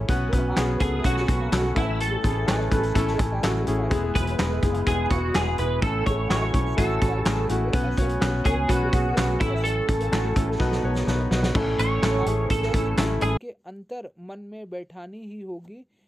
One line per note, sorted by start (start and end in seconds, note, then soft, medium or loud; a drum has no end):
0.00 0.10 A2 soft
0.00 0.09 C#4 medium
0.00 0.31 E4 medium
0.00 0.10 A4 loud
0.00 0.30 C#5 medium
0.08 0.28 B1 medium
0.08 0.77 B2 medium
0.08 1.75 F#3 medium
0.08 0.28 B3 medium
0.08 1.75 B3 medium
0.08 0.28 C#4 medium
0.08 3.88 C#4 medium
0.08 0.28 F#4 medium
0.08 0.28 B4 loud
0.08 kick medium
0.08 closed hi-hat medium
0.32 0.52 B1 medium
0.32 0.51 B3 medium
0.32 0.52 C#4 medium
0.32 0.52 F#4 medium
0.32 0.52 B4 medium
0.32 kick medium
0.32 closed hi-hat medium
0.56 0.76 B1 medium
0.56 0.75 B3 medium
0.56 0.76 C#4 medium
0.56 0.76 F#4 medium
0.56 0.76 G#4 medium
0.56 snare medium
0.56 clap medium
0.56 closed hi-hat medium
0.80 1.00 C#2 medium
0.80 0.99 B3 medium
0.80 1.00 C#4 medium
0.80 1.00 F#4 medium
0.80 1.05 G#4 medium
0.80 1.00 A4 medium
0.80 kick medium
0.80 closed hi-hat medium
1.03 1.24 B1 medium
1.03 1.23 B3 medium
1.03 1.23 C#4 medium
1.03 1.24 F#4 medium
1.03 1.73 F#4 medium
1.03 1.24 B4 loud
1.03 kick medium
1.03 closed hi-hat medium
1.17 snare soft
1.27 1.48 B1 medium
1.27 1.47 B3 medium
1.27 1.47 C#4 soft
1.27 1.48 F#4 soft
1.27 1.48 B4 medium
1.27 kick medium
1.27 closed hi-hat medium
1.51 1.72 B1 loud
1.51 1.71 B3 medium
1.51 1.71 C#4 medium
1.51 1.71 F#4 medium
1.51 1.72 A4 medium
1.51 snare loud
1.51 clap medium
1.51 closed hi-hat medium
1.75 2.15 A1 medium
1.75 2.44 A2 medium
1.75 7.70 E3 medium
1.75 2.14 A3 medium
1.75 3.89 A3 medium
1.75 2.14 C#4 medium
1.75 2.14 E4 medium
1.75 1.99 E4 medium
1.75 2.15 A4 medium
1.75 kick medium
1.75 closed hi-hat medium
2.00 3.64 A4 medium
2.00 closed hi-hat medium
2.23 2.44 A1 medium
2.23 2.43 A3 medium
2.23 2.43 C#4 medium
2.23 2.43 E4 medium
2.23 2.44 G#4 medium
2.23 kick medium
2.23 closed hi-hat medium
2.47 2.67 A1 medium
2.47 2.67 A3 medium
2.47 2.67 C#4 medium
2.47 2.67 E4 medium
2.47 2.67 B4 medium
2.47 snare loud
2.47 clap medium
2.47 closed hi-hat medium
2.71 2.91 A1 medium
2.71 2.90 A3 medium
2.71 2.91 C#4 medium
2.71 2.91 E4 medium
2.71 2.91 B4 medium
2.71 kick medium
2.71 closed hi-hat medium
2.83 closed hi-hat soft
2.94 3.15 A1 medium
2.94 3.14 A3 medium
2.94 3.14 C#4 medium
2.94 3.15 E4 medium
2.94 3.15 A4 loud
2.94 kick medium
2.94 closed hi-hat medium
3.07 snare soft
3.18 3.39 A1 medium
3.18 3.38 A3 medium
3.18 3.38 C#4 medium
3.18 3.39 E4 medium
3.18 3.39 A4 medium
3.18 kick medium
3.18 closed hi-hat medium
3.42 3.63 A1 medium
3.42 3.62 A3 medium
3.42 3.62 C#4 medium
3.42 3.63 E4 medium
3.42 3.63 F#4 medium
3.42 snare medium
3.42 clap medium
3.42 closed hi-hat medium
3.66 3.87 A1 medium
3.66 3.86 A3 medium
3.66 3.86 C#4 medium
3.66 3.87 E4 medium
3.66 3.87 G#4 medium
3.66 closed hi-hat medium
3.90 4.59 E3 medium
3.90 4.10 G#3 medium
3.90 4.10 B3 medium
3.90 5.81 E4 medium
3.90 4.11 E4 medium
3.90 5.81 G#4 medium
3.90 4.11 G#4 loud
3.90 5.81 B4 medium
3.90 kick medium
3.90 closed hi-hat medium
4.14 4.35 E1 medium
4.14 4.34 G#3 medium
4.14 4.34 B3 medium
4.14 4.35 E4 medium
4.14 4.35 G#4 medium
4.14 4.87 B4 medium
4.14 kick medium
4.14 closed hi-hat medium
4.27 closed hi-hat soft
4.38 4.59 E1 medium
4.38 4.58 G#3 medium
4.38 4.58 B3 medium
4.38 4.58 E4 medium
4.38 4.59 G#4 medium
4.38 snare loud
4.38 clap medium
4.38 closed hi-hat medium
4.62 4.82 F#1 medium
4.62 4.82 G#3 medium
4.62 4.82 B3 medium
4.62 4.83 E4 medium
4.62 4.83 G#4 medium
4.62 kick medium
4.62 closed hi-hat medium
4.74 closed hi-hat soft
4.86 5.06 E1 medium
4.86 5.06 G#3 medium
4.86 5.06 B3 medium
4.86 5.06 E4 medium
4.86 5.12 G#4 medium
4.86 5.07 G#4 medium
4.86 kick medium
4.86 closed hi-hat medium
5.10 5.30 E1 loud
5.10 5.30 G#3 medium
5.10 5.30 B3 medium
5.10 5.30 E4 soft
5.10 5.36 F#4 medium
5.10 5.30 G#4 medium
5.10 kick medium
5.10 closed hi-hat medium
5.34 5.54 E1 medium
5.34 5.54 G#3 medium
5.34 5.54 B3 medium
5.34 5.54 E4 medium
5.34 5.54 F#4 medium
5.34 5.58 G#4 medium
5.34 snare medium
5.34 clap medium
5.34 closed hi-hat medium
5.58 5.78 E1 loud
5.58 5.77 G#3 medium
5.58 5.78 B3 medium
5.58 5.78 E4 medium
5.58 5.78 G#4 medium
5.58 5.81 B4 medium
5.58 closed hi-hat medium
5.82 6.02 A1 medium
5.82 6.50 A2 medium
5.82 6.01 A3 medium
5.82 7.72 A3 medium
5.82 6.02 C#4 medium
5.82 7.71 C#4 medium
5.82 6.02 E4 medium
5.82 6.06 A4 medium
5.82 6.02 A4 medium
5.82 kick loud
5.82 closed hi-hat medium
6.06 6.26 A1 medium
6.06 6.25 A3 medium
6.06 6.25 C#4 medium
6.06 6.26 E4 medium
6.06 6.26 A4 medium
6.06 6.29 C#5 medium
6.06 kick medium
6.06 closed hi-hat medium
6.29 6.50 A1 medium
6.29 6.49 A3 medium
6.29 6.49 C#4 medium
6.29 6.49 E4 medium
6.29 6.50 F#4 medium
6.29 6.78 C#5 medium
6.29 snare loud
6.29 clap medium
6.29 closed hi-hat medium
6.53 6.74 B1 medium
6.53 6.73 A3 medium
6.53 6.73 C#4 medium
6.53 6.73 E4 medium
6.53 6.74 A4 medium
6.53 kick medium
6.53 closed hi-hat medium
6.77 6.98 A1 medium
6.77 6.97 A3 medium
6.77 6.97 C#4 medium
6.77 6.97 E4 medium
6.77 6.97 F#4 medium
6.77 7.46 A4 medium
6.77 kick medium
6.77 closed hi-hat medium
7.01 7.21 A1 medium
7.01 7.21 A3 medium
7.01 7.21 C#4 soft
7.01 7.21 E4 medium
7.01 7.21 A4 medium
7.01 kick medium
7.01 closed hi-hat medium
7.25 7.45 A1 medium
7.25 7.45 A3 medium
7.25 7.45 C#4 medium
7.25 7.45 E4 medium
7.25 7.45 G#4 medium
7.25 snare medium
7.25 clap medium
7.25 closed hi-hat medium
7.49 7.69 A1 medium
7.49 7.68 A3 medium
7.49 7.69 C#4 medium
7.49 7.69 E4 medium
7.49 7.69 F#4 medium
7.49 closed hi-hat medium
7.73 8.41 B2 medium
7.73 9.39 F#3 medium
7.73 7.92 B3 loud
7.73 9.39 B3 medium
7.73 10.57 C#4 medium
7.73 7.92 C#4 medium
7.73 7.93 F#4 medium
7.73 7.93 B4 loud
7.73 kick loud
7.73 closed hi-hat medium
7.96 8.17 B1 medium
7.96 8.16 B3 medium
7.96 8.16 C#4 medium
7.96 8.17 F#4 medium
7.96 8.17 C#5 medium
7.96 kick medium
7.96 closed hi-hat medium
8.09 closed hi-hat soft
8.20 8.41 B1 medium
8.20 8.40 B3 medium
8.20 8.40 C#4 medium
8.20 8.41 F#4 medium
8.20 8.41 B4 medium
8.20 snare loud
8.20 clap medium
8.20 closed hi-hat medium
8.44 8.65 C#2 medium
8.44 8.64 B3 medium
8.44 8.64 C#4 medium
8.44 8.64 F#4 medium
8.44 8.70 G#4 medium
8.44 8.65 C#5 medium
8.44 kick medium
8.44 closed hi-hat medium
8.68 8.89 B1 medium
8.68 8.88 B3 medium
8.68 8.88 C#4 medium
8.68 9.42 F#4 medium
8.68 8.88 F#4 medium
8.68 8.89 B4 medium
8.68 kick medium
8.68 closed hi-hat medium
8.92 9.12 B1 medium
8.92 9.12 B3 medium
8.92 9.12 C#4 medium
8.92 9.12 F#4 medium
8.92 9.12 G#4 medium
8.92 kick medium
8.92 closed hi-hat medium
9.16 9.36 B1 medium
9.16 9.35 B3 medium
9.16 9.36 C#4 medium
9.16 9.36 F#4 medium
9.16 9.36 B4 medium
9.16 snare medium
9.16 clap medium
9.16 closed hi-hat medium
9.40 9.80 A1 medium
9.40 10.08 A2 medium
9.40 10.59 E3 medium
9.40 9.79 A3 medium
9.40 10.59 A3 medium
9.40 9.79 C#4 medium
9.40 9.63 E4 medium
9.40 9.79 E4 medium
9.40 9.79 A4 medium
9.40 kick medium
9.40 closed hi-hat medium
9.64 11.27 A4 medium
9.64 closed hi-hat medium
9.87 10.08 A1 loud
9.87 10.07 A3 medium
9.87 10.07 C#4 medium
9.87 10.07 E4 medium
9.87 10.08 A4 medium
9.87 kick medium
9.87 closed hi-hat medium
10.00 closed hi-hat soft
10.11 10.32 A1 medium
10.11 10.31 A3 medium
10.11 10.31 C#4 medium
10.11 10.31 E4 medium
10.11 10.32 F#4 medium
10.11 snare medium
10.11 clap medium
10.11 closed hi-hat medium
10.35 10.56 A1 medium
10.35 10.55 A3 medium
10.35 10.55 C#4 medium
10.35 10.55 E4 medium
10.35 10.56 A4 medium
10.35 kick medium
10.35 closed hi-hat medium
10.59 10.79 B1 medium
10.59 11.27 B2 medium
10.59 11.54 D#3 medium
10.59 11.54 F#3 medium
10.59 11.54 B3 medium
10.59 10.79 B3 medium
10.59 10.79 D#4 medium
10.59 10.79 F#4 medium
10.59 10.79 B4 loud
10.59 kick medium
10.59 snare medium
10.72 snare soft
10.83 11.03 B1 medium
10.83 11.02 B3 medium
10.83 11.03 D#4 medium
10.83 11.03 F#4 medium
10.83 11.03 C#5 medium
10.95 snare medium
11.07 11.27 B1 medium
11.07 11.26 B3 medium
11.07 11.27 D#4 medium
11.07 11.27 F#4 medium
11.07 11.27 B4 medium
11.07 snare medium
11.31 11.50 B1 loud
11.31 11.50 B3 medium
11.31 11.50 D#4 medium
11.31 11.51 F#4 medium
11.31 11.51 B4 medium
11.31 snare medium
11.43 snare medium
11.54 11.75 A1 medium
11.54 12.23 A2 medium
11.54 13.38 E3 medium
11.54 11.74 A3 medium
11.54 13.38 A3 medium
11.54 11.74 C#4 medium
11.54 13.38 C#4 medium
11.54 11.75 E4 medium
11.54 11.75 A4 loud
11.54 kick loud
11.54 crash medium
11.78 11.98 A1 medium
11.78 11.98 A3 medium
11.78 11.98 C#4 medium
11.78 11.99 E4 medium
11.78 11.99 A4 medium
11.78 12.47 C#5 loud
11.78 closed hi-hat medium
12.02 12.22 A1 medium
12.02 12.22 A3 medium
12.02 12.22 C#4 medium
12.02 12.22 E4 medium
12.02 12.23 A4 medium
12.02 snare loud
12.02 clap medium
12.02 closed hi-hat medium
12.26 12.46 A1 medium
12.26 12.46 A3 medium
12.26 12.46 C#4 medium
12.26 12.46 E4 medium
12.26 12.46 G#4 medium
12.26 closed hi-hat medium
12.50 12.70 A1 medium
12.50 12.69 A3 medium
12.50 12.70 C#4 medium
12.50 12.70 E4 medium
12.50 12.95 A4 medium
12.50 12.70 A4 medium
12.50 kick medium
12.50 closed hi-hat medium
12.62 snare soft
12.73 12.93 A1 medium
12.73 12.93 A3 medium
12.73 12.93 C#4 medium
12.73 12.93 E4 medium
12.73 12.94 A4 medium
12.73 kick medium
12.73 closed hi-hat medium
12.97 13.17 A1 medium
12.97 13.17 A3 medium
12.97 13.17 C#4 medium
12.97 13.17 E4 medium
12.97 13.18 A4 medium
12.97 snare loud
12.97 clap medium
12.97 closed hi-hat medium
13.21 13.38 A1 loud
13.21 13.38 A3 medium
13.21 13.38 C#4 medium
13.21 13.38 E4 medium
13.21 13.38 G#4 loud
13.21 13.38 A4 medium
13.21 closed hi-hat medium